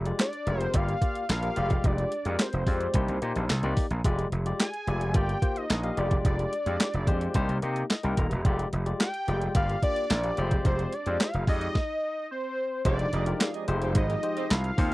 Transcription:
Already playing: F1
0.05 G#3 F4 G4 D5, closed hi-hat
0.19 D5, snare, clap, closed hi-hat
0.33 closed hi-hat
0.46 F1 G#3 F4 G4 A#4, closed hi-hat
0.60 C5, closed hi-hat
0.74 G1 A#3 F4 G4 D5 F5, kick, closed hi-hat
0.89 closed hi-hat
1.01 A#3 F4 G4 D5, kick, closed hi-hat
1.15 closed hi-hat
1.29 A#1 F5, snare, clap, closed hi-hat
1.42 A#3 F4 G4 A#4, closed hi-hat
1.56 F1 G#3 F4 G4 D5, closed hi-hat
1.70 kick, closed hi-hat
1.84 F1 D5, kick, closed hi-hat
1.98 closed hi-hat
2.12 closed hi-hat
2.25 F2 G#3 F4 G4 A#4, closed hi-hat
2.39 C5, snare, clap, closed hi-hat
2.53 F1, closed hi-hat
2.67 F2 G#3 F4 G4 D5, kick, open hi-hat
2.81 closed hi-hat
2.94 C2 A#3 D#4 G4 C5, kick, closed hi-hat
3.08 C2, closed hi-hat
3.22 A#2 A#3 D#4 G4 C5, closed hi-hat
3.36 A#1, closed hi-hat
3.49 C2, snare, clap, closed hi-hat
3.63 C2 A#3 D#4 G4 D5, closed hi-hat
3.77 kick, open hi-hat
3.91 A#1, closed hi-hat
4.04 F1 G#3 F4 G4 D5, kick, closed hi-hat
4.19 closed hi-hat
4.32 F1, closed hi-hat
4.46 G#3 F4 G4 D5, closed hi-hat
4.60 G#5, snare, clap, closed hi-hat
4.74 closed hi-hat
4.87 F1 G#3 F4 G4 D5, closed hi-hat
5.01 closed hi-hat
5.14 G1 A#3 F4 G4 D5 G5, kick, closed hi-hat
5.29 closed hi-hat
5.42 A#3 F4 G4 C5, kick, closed hi-hat
5.56 D#5, closed hi-hat
5.70 A#1, snare, clap, closed hi-hat
5.83 A#3 F4 G4 F5, closed hi-hat
5.97 F1 G#3 F4 G4 D5, closed hi-hat
6.11 kick, closed hi-hat
6.25 F1 D5, kick, closed hi-hat
6.39 closed hi-hat
6.53 closed hi-hat
6.66 F2 G#3 F4 G4 D5, closed hi-hat
6.80 snare, clap, closed hi-hat
6.94 F1, closed hi-hat
7.07 F2 G#3 F4 G4 C5, kick, closed hi-hat
7.21 closed hi-hat
7.34 C2 A#3 D#4 G4 C5, kick, closed hi-hat
7.49 C2, closed hi-hat
7.62 C3 A#3 D#4 G4 D#5, closed hi-hat
7.76 closed hi-hat
7.90 D#5, snare, clap, closed hi-hat
8.03 C2 A#3 D#4 G4 A#4 G5, closed hi-hat
8.17 D#1 A#5, kick, closed hi-hat
8.31 E1, closed hi-hat
8.45 F1 G#3 F4 G4 D5, kick, closed hi-hat
8.59 closed hi-hat
8.73 F1, closed hi-hat
8.86 G#3 F4 G4 D5, closed hi-hat
9.00 G5, snare, clap, closed hi-hat
9.14 closed hi-hat
9.27 F1 G#3 F4 G4 D5, closed hi-hat
9.42 closed hi-hat
9.55 G1 A#3 F4 G4 D5 F5, kick, closed hi-hat
9.69 closed hi-hat
9.82 A#3 F4 G4 D5, kick, closed hi-hat
9.96 closed hi-hat
10.10 A#1, snare, clap, closed hi-hat
10.24 A#3 F4 G4 D5, closed hi-hat
10.37 F1 G#3 F4 G4 C5 D5, closed hi-hat
10.51 kick, closed hi-hat
10.65 F1 C5, kick, closed hi-hat
10.79 closed hi-hat
10.93 D5, closed hi-hat
11.06 F2 G#3 F4 G4 C5, closed hi-hat
11.20 F5, snare, clap, closed hi-hat
11.34 F1, closed hi-hat
11.47 F2 G#3 F4 G4 D5 D#5, kick, open hi-hat
11.61 closed hi-hat
11.75 kick, snare
12.31 C5
12.85 F1 F3 G#3 C4 D#4 F4 G4 C5 D5, kick, closed hi-hat
12.99 closed hi-hat
13.13 F1 C4 D#4 G#4 D#5, closed hi-hat
13.26 G#3 D#4 F4 G4 A#4, closed hi-hat
13.40 C4 F4 G#4 F5, snare, clap, closed hi-hat
13.54 C4 D#4 G#4 D#5, closed hi-hat
13.68 F1 G#3 D#4 F4 G4 C5, closed hi-hat
13.81 G#3 C4 G4 C5, closed hi-hat
13.95 G#1 G#3 C4 G4 C5 D#5, kick, closed hi-hat
14.09 A#3 G4 A#4, closed hi-hat
14.23 G#3 D#4 F4 G4 C5, closed hi-hat
14.37 G#3 C4 G4 C5, closed hi-hat
14.51 C2 F5, snare, clap, closed hi-hat
14.64 closed hi-hat
14.77 D#2 C3 A#3 C4 D#4 G4 C5, kick, open hi-hat

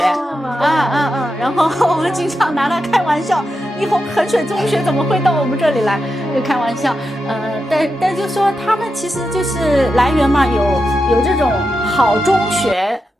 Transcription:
0.31 C#3 A#3 F4 C#5
0.87 G#3
1.43 F#3 F5
1.97 F3 G#4
2.48 A#3 C#4 F4 C#5
3.00 G#3
3.51 G#4 D#5 F5
4.04 F4 G#4
4.59 C#3 C#5
5.13 G#3 C5
5.67 F4 C#5 F5
6.23 D#4 G#4
6.80 C#4 F4
7.37 G#3
7.94 G#3 F4 C#5 F5
8.56 G#4
9.14 C#2 C#3 G#3 F4 A#4 C#6
9.55 C#4
9.75 G#4
9.96 G#4
10.36 F5 G#5
10.77 G#4
11.15 G#3
11.50 G#1 G#2 F#4 F5 C6
11.88 D#3
12.24 F#4
12.60 G#4

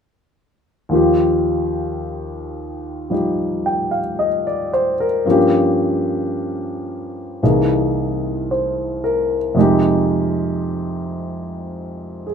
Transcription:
0.89 D#2 D#3 F3 F4
0.94 G4
3.10 F3 G3 D#4 G4
3.66 G5
3.91 F5
4.19 D#5
4.47 D5
4.73 C5
5.00 A#4
5.26 G2 F3 A#3 C#4
5.31 G4
7.43 C2 C3 E3 A#3 D#4 G#4
8.51 C5
9.04 A#4
9.55 F2 C3 G#3
9.59 D#4 G4
12.27 G#4

